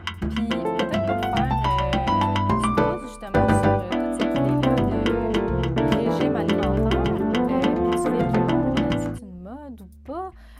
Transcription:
Already playing: F2
0.07 high conga, high timbale
0.22 D2, high bongo, low bongo, high conga
0.36 high conga, high timbale
0.50 F3 C4 E4, high bongo, high timbale
0.65 A4, high bongo, high conga
0.79 C5, high bongo, high conga, high timbale
0.93 G1 E5, high conga, high timbale
1.08 A3 B3 F4 F5, high bongo, high conga
1.22 F#5, high conga, high timbale
1.34 C2 G5, high bongo, low bongo, high conga, high timbale
1.50 A5, high bongo, high conga
1.64 B5, high bongo, high conga, high timbale
1.78 D5, high conga, high timbale
1.93 G5, high bongo, high conga, high timbale
2.07 G2 B3 D4 E4 B5, high conga, high timbale
2.21 A5, high bongo, high conga, high timbale
2.35 B5, high conga, high timbale
2.49 B1 C6, high bongo, low bongo, high conga, low timbale
2.64 D6, high conga, high timbale
2.77 B1 A4 B4 D5, low bongo, high conga, high timbale
3.34 G1 G4 B4 D5, low bongo, high conga, high timbale
3.48 G1 G4 B4 D5, low bongo, high conga, high timbale
3.62 G1 G4 B4 D5, low bongo, high conga, high timbale
3.91 B3 D4 E4, high bongo, high conga, high timbale
4.06 high bongo, high conga
4.20 B3 D4 E4, high bongo, high conga, high timbale
4.34 C2 C#4, high conga, high timbale
4.48 D4, high bongo, high conga
4.62 B3 C4 D4 E4, high conga, high timbale
4.76 G1 B3, high bongo, low bongo, high conga, high timbale, low timbale
4.91 A3 B3 D4 E4, high bongo, high conga
5.05 A3 A#3 F4, high bongo, high conga, high timbale
5.20 A3, high bongo, high conga
5.33 G3 A3 A#3 F4, high bongo, high conga, high timbale
5.48 C2 F3, high conga
5.63 E3, high bongo, high conga, high timbale
5.76 D3 A3 A#3 D4 E4, high bongo, high conga, high timbale
5.92 F2 C#3, high bongo, low bongo, high conga, high timbale, low timbale
6.05 E3 A3 A#3 D4 E4, high bongo, high conga
6.19 D3 G3 A3 D4, high bongo, high conga, high timbale
6.34 E3, high bongo, high conga
6.48 F3 G3 A3 D4, high bongo, high conga, high timbale
6.63 C2 G3, high timbale
6.77 A3, high bongo, high conga
6.90 C3 G3 A3 F4, high bongo, high conga, high timbale
7.04 G1 F3, high bongo, low bongo, high conga, high timbale
7.19 G3 A3 D4, high bongo
7.32 F3 A3 B3, high bongo, high conga, high timbale
7.49 C4, high bongo, high conga
7.61 F3 A3 B3 D4, high bongo, high conga, high timbale
7.76 D2 F4, high conga
7.91 high bongo, high conga, high timbale
8.04 F3 A3 B3, high bongo, high conga, high timbale
8.19 C2 F5, high bongo, low bongo, high conga
8.33 F3 A3 B3 A5, high bongo, high conga, low timbale
8.47 E3 B3 D4 E4, high bongo, high conga, high timbale
8.62 C4, high bongo, high conga
8.75 E3 B3 D4, high bongo, high conga, high timbale
8.90 A1, high timbale
9.06 high bongo, high conga

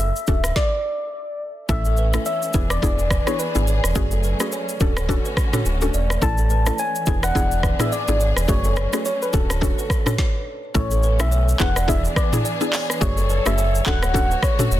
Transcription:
Already playing: F#1
0.00 E5
0.16 shaker
0.27 D1 C#4 D4 F#4 A4, kick, shaker
0.44 cross-stick, shaker
0.56 D5, kick, snare
1.69 A1 E3 A3 C#4 E4 A4 E5, kick, shaker
1.85 A4, shaker
1.97 B4, shaker
2.14 A3 C#4 E4 A4, cross-stick, shaker
2.26 C#5 E5, shaker
2.42 shaker
2.53 E1 B3 D4 E4 G#4 B4, kick, shaker
2.70 D5, cross-stick, shaker
2.82 E1 B3 D4 E4 G#4 D5, kick, shaker
2.99 shaker
3.11 B4, kick, cross-stick, shaker
3.27 B3 D4 E4 G#4 C#5, cross-stick, shaker
3.39 B4 D5, shaker
3.55 G#1 B3 D4 E4 G#4, shaker
3.67 C#5, shaker
3.84 E1 B4, cross-stick, shaker
3.95 F#1 F#3 A3 C#4 F#4 G#4, kick, shaker
4.11 A4, shaker
4.23 B4, shaker
4.40 A3 C#4 F#4 G#4, cross-stick, shaker
4.52 C#5, shaker
4.69 shaker
4.80 D1 D3 A3 C#4 D4 F#4 A4, kick, shaker
4.97 C#5, cross-stick, shaker
5.09 C#4 D4 F#4 A4, kick, shaker
5.25 B4, shaker
5.37 kick, cross-stick, shaker
5.53 C#4 D4 F#4 A4 C#5, cross-stick, mid tom, shaker
5.65 D1, shaker
5.81 C#4 D4 F#4 A4, shaker
5.94 E1 D5, shaker
6.10 cross-stick, shaker
6.22 A1 E3 A3 C#4 E4 A4 A5, kick, shaker
6.38 A4, shaker
6.50 B4, shaker
6.66 A3 C#4 E4 A4, cross-stick, shaker
6.78 C#5 G#5, shaker
6.95 shaker
7.06 E1 B3 D4 E4 G#4 B4, kick, shaker
7.23 D5 F#5, cross-stick, shaker
7.35 E1 B3 D4 E4 G#4 D5, kick, shaker
7.52 shaker
7.63 B4, kick, cross-stick, shaker
7.79 B3 D4 E4 G#4 E5, cross-stick, mid tom, shaker
7.92 D5, shaker
8.08 G#1 B3 D4 E4 G#4, shaker
8.20 C#5, shaker
8.37 E1 B4, cross-stick, shaker
8.48 F#1 F#3 A3 C#4 F#4 G#4 C#5, kick, shaker
8.64 A4, shaker
8.76 B4, cross-stick, shaker
8.93 A3 C#4 F#4 G#4, cross-stick, shaker
9.05 C#5, shaker
9.22 B4, shaker
9.33 D1 D3 A3 C#4 D4 F#4 A4, kick, shaker
9.50 C#5, cross-stick, shaker
9.61 C#4 D4 F#4 A4, kick, shaker
9.78 B4, shaker
9.90 kick, cross-stick, shaker
10.06 C#4 D4 F#4 A4 C#5, cross-stick, mid tom, shaker
10.18 kick, snare
10.74 A1 E3 A3 C#4 E4 A4 C#5, kick, shaker
10.91 A4, shaker
11.03 B4, shaker
11.20 B1 A3 C#4 E4 A4 E5, cross-stick, shaker
11.32 C#5, shaker
11.49 shaker
11.59 E1 B3 D4 E4 G#4 B4 F#5, kick, clap, shaker
11.76 D5, cross-stick, shaker
11.88 B3 D4 E4 G#4 D5 E5, kick, shaker
12.05 shaker
12.16 B4 D5, kick, cross-stick, shaker
12.32 B3 D4 E4 G#4, mid tom, shaker
12.45 D5, shaker
12.61 B3 D4 E4 G#4, shaker
12.73 C#5, clap, open hi-hat, shaker
12.90 B4, cross-stick, shaker
13.01 F#1 F#3 A3 C#4 F#4 G#4 A4 C#5, kick, shaker
13.17 A4, shaker
13.30 B4, shaker
13.46 F#1 A3 C#4 F#4 G#4 E5, cross-stick, shaker
13.58 C#5, shaker
13.75 shaker
13.86 D1 D3 A3 C#4 D4 F#4 A4 F#5, kick, clap, shaker
14.03 C#5, cross-stick, shaker
14.14 C#4 D4 F#4 A4 F#5, kick, shaker
14.31 B4, shaker
14.43 C#5, kick, cross-stick, shaker
14.59 C#4 D4 F#4 A4 C#5, mid tom, shaker
14.71 E1, shaker

